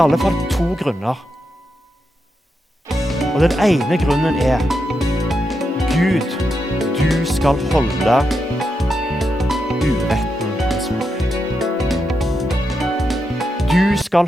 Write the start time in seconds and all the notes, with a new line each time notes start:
Already playing: A3 C#4 D4 E4 F#4 A4 B4 C#5 B5
0.10 B2 B3
0.20 A1 B3 C#4 E4 F#4 B4 C#5 F#5 B5, kick, open hi-hat
0.40 closed hi-hat
0.51 kick, snare
2.91 B1 D3 A3 B3 D4 A4 C#5, kick, closed hi-hat, crash, tambourine
3.10 muted clean electric guitar stroke, snare
3.21 C#4 D4 F#4 A4 F#5, closed hi-hat
3.40 kick, closed hi-hat
3.50 muted fingered electric bass stroke, snare, closed hi-hat, tambourine
3.71 B2
3.80 B3 G#5, closed hi-hat, tambourine
4.00 B1 C#4 D4 F#4 G#4, kick, closed hi-hat
4.10 A5, muted clean electric guitar stroke, closed hi-hat, tambourine
4.30 D2
4.40 A3 C#4 D4 F#4 A4, kick, closed hi-hat, tambourine
4.60 B1 B3, kick, closed hi-hat
4.70 B5, muted clean electric guitar stroke, snare, closed hi-hat, tambourine
4.90 B2 B3
5.00 A1 F#3 A3 C#4 E4 F#4 B4 C#5, kick, open hi-hat, tambourine
5.20 closed hi-hat
5.30 A3 G#5, kick, closed hi-hat, tambourine
5.50 muted clean electric guitar stroke, snare
5.61 C4 C#4 E4 F#4 B4, closed hi-hat
5.67 C#4
5.79 F#4 B4 C#5 F#5, kick, closed hi-hat
5.91 muted fingered electric bass stroke, snare, closed hi-hat, tambourine
6.11 A2
6.21 B3, closed hi-hat, tambourine
6.40 B1 C#4 E4 F#4 B4 C#5, kick, closed hi-hat
6.50 F#4 B4 C#5, muted clean electric guitar stroke, closed hi-hat, tambourine
6.71 B1
6.81 A3 C#4 E4 F#4 B4, closed hi-hat, tambourine
7.00 C#2 B3 F#4 B4 C#5, kick, closed hi-hat
7.11 muted clean electric guitar stroke, snare, closed hi-hat, tambourine
7.30 A1 B3, kick
7.41 C#2 C#4 E4 F#4 B4, kick, open hi-hat, tambourine
7.60 C2, closed hi-hat
7.71 B1 A3 B3 D4 A4 C#5, kick, closed hi-hat, tambourine
7.90 muted clean electric guitar stroke, snare
8.00 D4 F#4 A4 C#5 F#5, closed hi-hat
8.20 kick, closed hi-hat
8.31 muted fingered electric bass stroke, snare, closed hi-hat, tambourine
8.50 B2
8.60 B3 G#5, closed hi-hat, tambourine
8.80 B1 D4 F#4 A4 C#5, kick, closed hi-hat
8.90 A5, muted clean electric guitar stroke, closed hi-hat, tambourine
9.10 D2
9.21 A3 D4 F#4 A4 C#5, kick, closed hi-hat, tambourine
9.40 B1 B3, kick, closed hi-hat
9.50 B5, muted clean electric guitar stroke, snare, closed hi-hat, tambourine
9.70 B2 B3
9.81 A1 F#3 C#4 E4 F#4 B4 C#5, kick, open hi-hat, tambourine
10.00 closed hi-hat
10.10 A3 G#5, kick, closed hi-hat, tambourine
10.30 muted clean electric guitar stroke
10.41 C#4 E4 F#4 B4 C#5, closed hi-hat
10.59 F#4 B4 C#5 F#5, kick, closed hi-hat
10.71 muted fingered electric bass stroke, snare, closed hi-hat, tambourine
10.90 A2
11.01 B3, open hi-hat, tambourine
11.20 B1 E4 F#4 B4 C#5, kick, closed hi-hat
11.30 F#4 B4 C#5, muted clean electric guitar stroke, closed hi-hat, tambourine
11.50 B1
11.61 A3 E4 F#4 B4 E5, closed hi-hat, tambourine
11.79 C#2 B3 F#4 B4 C#5, kick, closed hi-hat
11.91 E2, muted clean electric guitar stroke, snare, closed hi-hat, tambourine
12.10 B3, kick
12.21 C#2 C#4 E4 F#4 B4 E5, kick, open hi-hat, tambourine
12.40 C2, closed hi-hat
12.50 B1 A3 B3 D4 A4 C#5, kick, closed hi-hat, tambourine
12.70 muted clean electric guitar stroke, snare
12.80 D4 F#4 A4 C#5 F#5, closed hi-hat
13.00 kick, closed hi-hat
13.10 muted fingered electric bass stroke, snare, closed hi-hat, tambourine
13.30 B2
13.40 B3 G#5, closed hi-hat, tambourine
13.60 B1 D4 F#4 A4 D5, kick, closed hi-hat
13.70 A5, muted clean electric guitar stroke, closed hi-hat, tambourine
13.90 D2